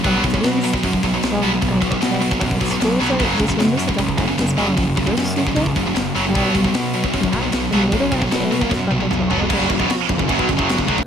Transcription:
<<
  \new Staff \with { instrumentName = "Distorted electric guitar" } { \clef bass \time 4/4 \key b \dorian \tempo 4 = 152 <b, fis b>8 <b, fis>16 <b, fis>16 <b, fis>8 <b, fis>16 <b, fis>16 <b, fis>8 <b, fis>16 <b, fis>16 <b, fis>8 <b, fis b>16 <b, fis>16 | <b, fis>8 <b, fis>16 <b, fis>16 <b, fis>8 <b, fis>16 <b, fis>16 <b, fis>8 <b, fis>16 <b, fis>16 <b, fis>8 <b, fis b>16 <b, fis>16 | <fis, cis fis>8 <fis, cis>16 <fis, cis>16 <fis, cis>8 <fis, cis>16 <fis, cis>16 <fis, cis>8 <fis, cis>16 <fis, cis>16 <fis, cis>8 <fis, cis fis>16 <fis, cis>16 | <fis, cis>8 <fis, cis>16 <fis, cis>16 <fis, cis>8 <fis, cis>16 <fis, cis>16 <fis, cis>8 <fis, cis>16 <fis, cis>16 <fis, cis>8 <fis, cis fis>16 <fis, cis>16 |
<b, fis b>8 <b, fis>16 <b, fis>16 <b, fis>8 <b, fis>16 <b, fis>16 <b, fis>8 <b, fis>16 <b, fis>16 <b, fis>8 <b, fis b>16 <b, fis>16 | <b, fis>8 <b, fis>16 <b, fis>16 <b, fis>8 <b, fis>16 <b, fis>16 <b, fis>8 <b, fis>16 <b, fis>16 <b, fis>8 <b, fis b>16 <b, fis>16 | <fis, cis fis>8 <fis, cis>16 <e, b,>16 r8 <fis, cis>16 <fis, cis>16 <fis, cis>16 <b, fis>16 <fis, cis>16 <fis, cis fis>8 <fis, cis>16 <b, fis>16 <fis, cis>16 | }
  \new Staff \with { instrumentName = "Overdriven electric guitar" } { \clef bass \time 4/4 \key b \dorian r1 | r1 | r1 | r1 |
r1 | r1 | <fis, cis fis>8 <fis, cis>16 <e, b,>16 r8 <fis, cis>16 <fis, cis>16 <fis, cis>16 <b, fis>16 <fis, cis>16 <fis, cis fis>8 <fis, cis>16 <b, fis>16 <fis, cis>16 | }
  \new Staff \with { instrumentName = "Picked electric bass" } { \clef bass \time 4/4 \key b \dorian b,,8 b,,8 b,4 fis,8 b,,8 b,,8 b,,8 | b,,8 b,,8 b,4 fis,8 b,,8 b,,8 b,,8 | fis,,8 fis,,8 fis,4 cis,8 fis,,8 fis,,8 fis,,8 | fis,,8 fis,,8 fis,4 cis,8 fis,,8 fis,,8 fis,,8 |
b,,8 b,,8 b,4 fis,8 b,,8 b,,8 b,,8 | b,,8 b,,8 b,4 fis,8 b,,8 b,,8 eis,,8 | fis,,8 fis,,16 e,,16 r8 fis,,16 fis,,16 fis,,16 b,,16 fis,,16 fis,,8 fis,,16 b,,16 fis,,16 | }
  \new DrumStaff \with { instrumentName = "Drums" } \drummode { \time 4/4 <hho bd>8 <hho bd>16 bd16 <hho sn>8 hho16 bd16 <hho bd>16 bd16 <hho bd>8 <hho sn>8 hho8 | <hho bd>8 <hho bd>16 bd16 <hho sn>8 hho16 bd16 <hho bd>16 bd16 <hho bd>8 <hho sn>8 sn8 | <hho bd>8 <hho bd>16 bd16 <hho sn>8 hho16 bd16 <hho bd>16 bd16 <hho bd>8 <hho sn>8 hho8 | <hho bd>8 <hho bd>16 bd16 <hho sn>8 hho16 bd16 <hho bd>16 bd16 <hho bd>8 <hho sn>8 hho8 |
<hho bd>8 <hho bd>16 bd16 <hho sn>8 hho16 bd16 <hho bd>16 bd16 <hho bd>8 <hho sn>8 hho8 | <hho bd>8 <hho bd>16 bd16 <hho sn>8 hho16 bd16 <bd sn>8 tommh8 toml8 tomfh8 | <cymc bd>8 <cymc bd>16 bd16 <cymc sn>8 <cymc bd>16 bd16 <cymc bd>16 bd16 <cymc bd>16 bd16 <cymc sn>16 bd16 <cymc bd>16 bd16 | }
>>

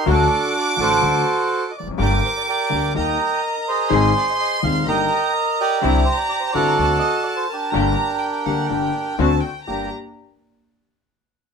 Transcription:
<<
  \new Staff \with { instrumentName = "Violin section" } { \time 4/4 \key g \minor \tempo 4 = 125 d'''2.~ d'''8 r8 | d'''2 bes''2 | c'''2 bes''2 | bes''2 a''2 |
bes''4 g''8 fis''8 g''4 a''8 g''8 | bes''8 r2. r8 | }
  \new Staff \with { instrumentName = "Bandoneon" } { \time 4/4 \key g \minor << { a'4 d''8 c''4.~ c''16. ees''32 d''8 | d''8 c''16 d''16 d''4 g''4 r8 ees''8~ | ees''8 d''16 ees''16 ees''8 f''8 g''4 r8 d''8~ | d''8 c''16 d''16 d''16 c''16 d''4 ees''8 d''16 c''16 bes'8~ |
bes'2. r4 | g'8 r2. r8 | } \\ { <d' fis'>4. <fis' a'>2 r8 | <g' bes'>4 <g' bes'>4 <bes' ees''>4. <aes' c''>8~ | <aes' c''>4. r8 <bes' ees''>4. g'8~ | g'4. <fis' a'>2 <d' g'>8~ |
<d' g'>2. r4 | r1 | } >> }
  \new Staff \with { instrumentName = "String section" } { \time 4/4 \key g \minor <a d' fis'>8 r4 <a d' fis'>8 <a d' fis'>8 r4. | <bes d' g'>8 r4 <bes d' g'>8 <bes ees' g'>8 r4. | <c' ees' aes'>8 r4 <c' ees' aes'>8 <bes ees' g'>8 r4. | <c' d' e'>8 r4 <c' d' e'>8 <c' d' fis'>8 r4. |
<bes d' g'>8 r4 <bes d' g'>8 <bes d' g'>8 r8 <c' d' fis'>8 r8 | <bes d' g'>8 r2. r8 | }
  \new Staff \with { instrumentName = "Grand piano" } { \clef bass \time 4/4 \key g \minor <d, d fis a fis'>8 r4 <a,, a, d fis a fis'>8 <d, d fis a fis'>8 r4 r32 e,32 f,32 fis,32 | <g,, g, d g bes g'>8 r4 <d, d g bes g'>8 <ees, ees g bes g'>8 r4. | <aes,, aes, ees aes c' aes'>8 r4 <ees,, ees, ees aes c' aes'>8 <g,, g, ees g bes g'>8 r4. | <c, c d g c' e'>8 r4 <g,, g, d g c' e'>8 <d, d a c' fis'>8 r4. |
<g,, g, d g bes g'>8 r4 <d, d g bes g'>8 <g,, g, d g bes g'>8 r8 <d, d a c' fis'>8 r8 | <g, bes d' g'>8 r2. r8 | }
  \new Staff \with { instrumentName = "Upright bass" } { \clef bass \time 4/4 \key g \minor d,16. r4 r32 a,,16. r32 d,16. r4 r16 e,,32 f,,32 fis,,32 | g,,16. r4 r32 d,16. r32 ees,16. r4. r32 | aes,,16. r4 r32 ees,16. r32 g,,16. r4. r32 | c,16. r4 r32 g,,16. r32 d,16. r4. r32 |
g,,16. r4 r32 d,16. r32 g,,16. r8 r32 d,16. r8 r32 | g,,8 r2. r8 | }
>>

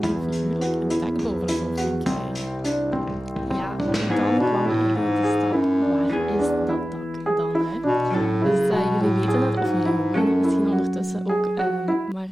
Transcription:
<<
  \new Staff \with { instrumentName = "Grand piano" } { \time 7/8 \key e \mixolydian \tempo 4 = 104 e'4 fis'8 e'4 e'8 fis'8 | c'4 d'8 c'4 c'8 d'8 | r8 d'8 e'4 gis'8 e'8 d'8 | r8 d'8 e'4 gis'8 e'8 d'8 |
r8 e'8 fis'4 gis'8 fis'8 e'8 | r8 e'8 fis'4 gis'8 fis'8 e'8 | }
  \new Staff \with { instrumentName = "Hollow-body jazz guitar" } { \time 7/8 \key e \mixolydian r2. r8 | r2. r8 | <e b gis'>2.~ <e b gis'>8 | <e b gis'>2.~ <e b gis'>8 |
<fis cis' a'>2.~ <fis cis' a'>8 | <fis cis' a'>2.~ <fis cis' a'>8 | }
  \new Staff \with { instrumentName = "Bass clarinet" } { \clef bass \time 7/8 \key e \mixolydian r2. r8 | r2. a,8 | gis,8 b,8 a,8 gis,4 fis,4 | e,4. r4. b,8 |
a,8 cis8 b,8 a,4 gis,4 | fis,4. r2 | }
  \new Staff \with { instrumentName = "Analog synth bass" } { \clef bass \time 7/8 \key e \mixolydian e,2.~ e,8 | c,2.~ c,8 | r2. r8 | r2. r8 |
r2. r8 | r2. r8 | }
  \new DrumStaff \with { instrumentName = "Drums" } \drummode { \time 7/8 <hh bd>8 hh8 hh8 hh8 <hh bd>8 hh8 hh8 | <hh bd>8 hh8 hh8 bd16 bd8 bd16 bd8 bd16 sn16 | r4. r4 r4 | r4. r4 r4 |
r4. r4 r4 | r4. r4 r4 | }
>>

